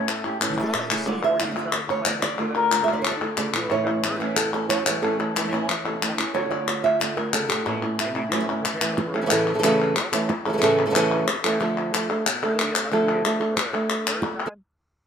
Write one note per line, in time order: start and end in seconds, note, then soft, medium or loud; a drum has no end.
0.00 0.74 A2 medium
0.00 0.77 A3 medium
0.00 0.57 A4 medium
0.00 0.11 C#5 medium
0.07 0.24 C#4 medium
0.07 0.26 A4 medium
0.07 muted nylon-string guitar stroke soft
0.07 clap medium
0.24 0.40 A3 soft
0.24 0.40 C#4 soft
0.24 0.41 C#4 soft
0.24 0.40 E4 soft
0.24 0.40 G4 medium
0.24 clap soft
0.40 0.56 A2 medium
0.40 0.57 E3 medium
0.40 0.57 A3 medium
0.40 0.57 C#4 medium
0.40 1.05 C#4 soft
0.40 0.56 E4 medium
0.40 0.56 A4 medium
0.40 clap medium
0.57 0.73 A3 soft
0.57 0.73 C#4 soft
0.57 0.73 E4 soft
0.57 1.05 E4 medium
0.57 0.96 A4 medium
0.57 clap soft
0.73 0.91 A#2 medium
0.73 muted nylon-string guitar stroke medium
0.73 clap medium
0.90 1.07 C#3 medium
0.90 1.05 A3 soft
0.90 1.06 C#4 soft
0.90 1.06 E4 soft
0.90 clap medium
1.06 1.39 D3 medium
1.06 2.37 D3 medium
1.06 1.39 A3 medium
1.06 1.39 D4 medium
1.06 1.38 F4 medium
1.06 1.24 D5 loud
1.06 clap soft
1.23 1.42 E5 loud
1.23 clap medium
1.39 1.45 D3 soft
1.39 1.46 A3 soft
1.39 1.42 D4 soft
1.39 1.46 D4 soft
1.39 1.42 F4 medium
1.39 1.59 F5 loud
1.39 clap medium
1.43 1.50 D3 medium
1.43 1.50 A3 medium
1.43 1.46 F4 soft
1.47 1.54 D3 medium
1.47 1.51 D4 medium
1.47 1.51 F4 medium
1.52 1.55 A3 medium
1.52 1.55 D4 medium
1.52 1.55 F4 medium
1.56 1.71 D3 medium
1.56 1.71 A3 medium
1.56 1.72 D4 medium
1.56 1.72 F4 medium
1.56 1.74 E5 loud
1.56 clap soft
1.72 1.90 D5 medium
1.72 muted nylon-string guitar stroke medium
1.72 clap medium
1.88 2.04 A3 soft
1.88 2.05 D4 soft
1.88 2.05 F4 soft
1.88 2.06 C#5 medium
1.88 clap medium
2.05 2.37 D3 soft
2.05 2.37 A3 soft
2.05 2.38 D4 soft
2.05 2.39 F4 medium
2.05 2.21 D5 medium
2.05 clap medium
2.22 2.37 D4 medium
2.22 2.83 D5 loud
2.22 clap medium
2.38 2.71 D3 medium
2.38 3.53 D3 medium
2.38 2.71 A3 medium
2.38 2.71 D4 medium
2.38 2.70 F4 medium
2.38 clap soft
2.54 3.69 F4 soft
2.54 3.01 A#4 loud
2.71 2.78 A3 soft
2.71 2.78 D4 soft
2.71 2.78 F4 soft
2.71 clap medium
2.79 2.82 D3 soft
2.79 2.82 A3 soft
2.79 2.83 D4 soft
2.79 2.83 F4 soft
2.83 2.86 D3 medium
2.83 2.87 A3 medium
2.83 2.87 D4 medium
2.83 2.87 F4 medium
2.83 2.93 E5 medium
2.87 3.03 D3 medium
2.87 3.03 A3 medium
2.87 3.03 D4 medium
2.87 3.04 F4 medium
2.87 clap soft
2.93 3.01 D5 medium
3.02 3.28 A4 medium
3.02 3.11 C#5 medium
3.02 muted nylon-string guitar stroke medium
3.02 clap medium
3.11 3.37 D5 medium
3.20 3.37 A3 soft
3.20 3.37 D4 soft
3.20 3.37 F4 soft
3.20 3.72 A4 soft
3.20 clap soft
3.37 3.54 C#3 medium
3.37 3.70 D3 soft
3.37 3.70 A3 soft
3.37 3.70 D4 soft
3.37 3.71 F4 medium
3.37 3.71 D5 medium
3.37 clap medium
3.53 3.69 A#2 medium
3.53 clap medium
3.70 3.86 A2 medium
3.70 5.00 A2 medium
3.70 3.86 E3 medium
3.70 4.85 E3 medium
3.70 3.87 A3 medium
3.70 3.86 C#4 medium
3.70 5.01 C#4 medium
3.70 3.85 E4 medium
3.70 5.01 E4 medium
3.70 4.36 C#5 medium
3.70 clap medium
3.87 4.04 A3 soft
3.87 4.03 C#4 soft
3.87 4.02 E4 soft
4.03 4.10 E3 soft
4.03 4.06 A3 soft
4.03 4.10 A3 soft
4.03 4.06 C#4 soft
4.03 4.10 C#4 soft
4.03 4.06 E4 soft
4.03 clap medium
4.08 4.14 E3 soft
4.08 4.15 A3 soft
4.08 4.11 E4 soft
4.12 4.19 E3 medium
4.12 4.15 C#4 soft
4.12 4.15 E4 medium
4.16 4.19 A3 medium
4.16 4.20 C#4 medium
4.16 4.20 E4 medium
4.20 4.35 A2 medium
4.20 4.35 E3 medium
4.20 4.35 A3 medium
4.20 4.36 C#4 medium
4.20 4.36 E4 medium
4.20 clap soft
4.36 4.53 A4 medium
4.36 muted nylon-string guitar stroke medium
4.36 clap medium
4.53 4.69 A3 soft
4.53 4.69 C#4 soft
4.53 4.69 E4 soft
4.53 4.69 A4 medium
4.53 clap medium
4.69 4.85 E3 soft
4.69 4.86 A3 soft
4.69 4.86 C#4 soft
4.69 4.84 E4 soft
4.69 4.85 C#5 medium
4.69 clap medium
4.86 6.17 E3 medium
4.86 5.02 A3 soft
4.86 5.02 C#4 soft
4.86 5.02 E4 soft
4.86 5.35 C#5 medium
4.86 clap medium
5.02 5.18 A2 medium
5.02 5.19 E3 medium
5.02 7.20 A3 medium
5.02 5.19 A3 medium
5.02 5.19 C#4 medium
5.02 5.18 E4 medium
5.02 5.18 A4 medium
5.02 clap medium
5.19 5.36 A3 soft
5.19 5.35 C#4 soft
5.19 5.34 E4 soft
5.19 5.35 A4 medium
5.19 clap soft
5.35 5.42 A3 soft
5.35 5.42 C#4 soft
5.35 5.42 E4 medium
5.35 5.85 C#5 medium
5.35 clap medium
5.43 5.46 E3 soft
5.43 5.46 A3 soft
5.43 5.47 C#4 soft
5.43 5.47 E4 soft
5.47 5.51 E3 medium
5.47 5.51 A3 medium
5.47 5.51 C#4 medium
5.47 5.52 E4 medium
5.51 5.67 A2 medium
5.51 5.67 E3 medium
5.51 5.67 A3 medium
5.51 5.68 C#4 medium
5.51 5.68 E4 medium
5.51 5.69 D5 medium
5.51 clap medium
5.68 6.35 E5 medium
5.68 muted nylon-string guitar stroke medium
5.68 clap medium
5.84 6.01 A3 soft
5.84 6.01 C#4 soft
5.84 6.00 E4 soft
5.84 6.34 A4 soft
5.84 clap medium
6.01 6.17 E3 soft
6.01 6.17 A3 soft
6.01 6.17 C#4 soft
6.01 6.16 E4 medium
6.01 clap medium
6.17 6.34 A3 soft
6.17 6.32 C#4 medium
6.17 6.34 C#4 soft
6.17 6.34 E4 soft
6.17 clap medium
6.34 7.49 D3 medium
6.34 6.50 D3 medium
6.34 6.50 A3 medium
6.34 6.50 D4 medium
6.34 6.50 F4 medium
6.34 6.84 C#5 loud
6.34 clap medium
6.51 6.67 A3 soft
6.51 6.67 D4 soft
6.51 6.67 F4 soft
6.51 6.83 D5 medium
6.68 7.48 F4 medium
6.68 muted nylon-string guitar stroke medium
6.68 clap medium
6.84 7.00 A3 soft
6.84 7.00 D4 soft
6.84 7.00 F4 soft
6.84 7.00 E5 loud
6.84 clap soft
7.00 7.16 D3 medium
7.00 7.16 A3 medium
7.00 7.17 D4 medium
7.00 7.15 F4 medium
7.00 7.49 D5 loud
7.00 clap medium
7.17 7.33 A3 soft
7.17 7.33 D4 soft
7.17 7.33 F4 soft
7.17 7.33 A#4 medium
7.17 clap medium
7.33 7.50 C#3 medium
7.33 7.64 A4 medium
7.33 muted nylon-string guitar stroke medium
7.33 clap medium
7.49 7.65 A#2 medium
7.49 7.65 A3 soft
7.49 7.66 D4 soft
7.49 7.65 F4 soft
7.49 7.66 G4 medium
7.49 clap medium
7.66 7.82 A2 medium
7.66 8.96 A2 medium
7.66 7.82 E3 medium
7.66 7.82 A3 medium
7.66 7.82 C#4 medium
7.66 7.81 E4 medium
7.66 8.98 A4 medium
7.66 clap medium
7.82 7.98 A3 soft
7.82 7.98 C#4 soft
7.82 7.98 E4 soft
7.82 clap soft
7.99 8.15 E4 medium
7.99 muted nylon-string guitar stroke medium
7.99 clap medium
8.15 8.31 A3 soft
8.15 8.32 C#4 soft
8.15 8.31 E4 soft
8.15 clap medium
8.31 8.48 A2 medium
8.31 8.48 E3 medium
8.31 8.48 A3 medium
8.31 8.40 C#4 soft
8.31 8.48 C#4 medium
8.31 8.47 E4 medium
8.31 clap medium
8.40 8.48 E4 soft
8.48 8.64 A3 soft
8.48 8.64 C#4 soft
8.48 8.64 E4 soft
8.48 8.96 E4 soft
8.48 clap soft
8.65 8.96 C#4 soft
8.65 muted nylon-string guitar stroke medium
8.65 clap medium
8.81 9.14 E3 medium
8.81 8.98 A3 soft
8.81 8.98 C#4 soft
8.81 8.97 E4 soft
8.81 clap medium
8.98 muted nylon-string guitar stroke medium
8.98 clap soft
9.14 9.21 E3 soft
9.14 9.21 A3 medium
9.14 9.21 C#4 medium
9.14 9.21 A4 medium
9.14 clap medium
9.21 9.25 C#3 medium
9.21 9.25 E3 medium
9.21 9.25 A3 medium
9.21 9.26 C#4 medium
9.21 9.26 A4 medium
9.26 9.30 C#3 medium
9.26 9.30 E3 medium
9.26 9.30 A3 medium
9.26 9.30 C#4 medium
9.26 9.30 A4 medium
9.31 9.62 A2 medium
9.31 9.53 C#3 loud
9.31 9.53 E3 medium
9.31 9.54 A3 medium
9.31 9.54 C#4 medium
9.31 9.54 A4 loud
9.31 clap medium
9.47 clap medium
9.54 9.57 C#3 medium
9.54 9.58 E3 medium
9.54 9.58 A3 medium
9.54 9.58 C#4 medium
9.54 9.58 A4 medium
9.59 9.62 C#3 medium
9.59 9.63 E3 medium
9.59 9.63 A3 medium
9.59 9.63 C#4 medium
9.59 9.63 A4 loud
9.63 9.95 A2 loud
9.63 9.95 C#3 loud
9.63 9.95 E3 loud
9.63 9.96 A3 loud
9.63 9.96 C#4 loud
9.63 9.96 A4 loud
9.63 clap medium
9.80 clap medium
9.96 muted nylon-string guitar stroke medium
9.96 clap medium
10.12 10.29 E3 soft
10.12 10.29 A3 medium
10.12 10.29 C#4 medium
10.12 10.28 A4 medium
10.12 clap medium
10.29 muted nylon-string guitar stroke medium
10.29 clap medium
10.46 10.52 C#3 medium
10.46 10.49 E3 medium
10.46 10.49 A3 medium
10.46 10.48 C#4 medium
10.46 10.48 A4 medium
10.46 10.53 A4 medium
10.53 10.56 C#3 medium
10.53 10.57 E3 medium
10.53 10.57 A3 medium
10.53 10.57 C#4 medium
10.53 10.57 A4 medium
10.58 10.61 C#3 medium
10.58 10.61 E3 medium
10.58 10.62 A3 medium
10.58 10.62 C#4 medium
10.58 10.62 A4 medium
10.62 10.94 A2 medium
10.62 10.85 C#3 loud
10.62 10.85 E3 medium
10.62 10.85 A3 loud
10.62 10.85 C#4 loud
10.62 10.86 A4 loud
10.62 clap medium
10.79 clap medium
10.86 10.89 C#3 medium
10.86 10.89 E3 medium
10.86 10.90 A3 medium
10.86 10.90 C#4 medium
10.86 10.90 A4 medium
10.90 10.94 C#3 medium
10.90 10.94 E3 medium
10.90 10.94 A3 medium
10.90 10.94 C#4 medium
10.90 10.95 A4 medium
10.95 11.26 A2 medium
10.95 11.27 C#3 loud
10.95 11.27 E3 medium
10.95 11.27 A3 loud
10.95 11.27 C#4 loud
10.95 11.27 A4 loud
10.95 clap medium
11.12 clap medium
11.27 muted nylon-string guitar stroke medium
11.27 clap loud
11.44 11.60 E3 medium
11.44 11.60 A3 medium
11.44 11.60 C#4 medium
11.44 11.60 A4 medium
11.44 clap medium
11.60 11.93 D3 medium
11.60 11.92 F3 medium
11.60 11.93 A3 loud
11.60 11.93 D4 medium
11.60 11.93 A4 medium
11.60 clap medium
11.93 12.09 F3 medium
11.93 12.09 A3 medium
11.93 12.09 D4 medium
11.93 12.08 A4 medium
11.93 clap medium
12.10 12.25 A3 soft
12.10 12.26 D4 medium
12.10 12.26 A4 medium
12.10 clap medium
12.26 muted nylon-string guitar stroke medium
12.26 clap medium
12.43 12.92 A3 medium
12.43 12.92 D4 medium
12.43 12.93 A4 medium
12.43 clap medium
12.59 clap medium
12.75 clap medium
12.91 13.24 D3 medium
12.91 13.23 F3 medium
12.91 13.24 A3 medium
12.91 13.24 D4 medium
12.91 13.25 A4 loud
12.91 clap medium
13.24 13.40 F3 medium
13.24 13.40 A3 medium
13.24 13.40 D4 medium
13.24 13.39 A4 medium
13.24 clap medium
13.40 13.56 A3 soft
13.40 13.56 D4 medium
13.40 13.56 A4 medium
13.40 clap soft
13.56 muted nylon-string guitar stroke medium
13.56 clap medium
13.73 14.46 A3 soft
13.73 14.22 D4 medium
13.73 14.47 A4 medium
13.73 clap medium
13.90 clap medium
14.07 clap medium
14.22 muted nylon-string guitar stroke medium
14.22 clap medium
14.46 14.49 C#3 medium
14.46 14.49 E3 medium
14.46 14.50 A3 medium
14.46 14.50 C#4 medium
14.46 14.50 A4 medium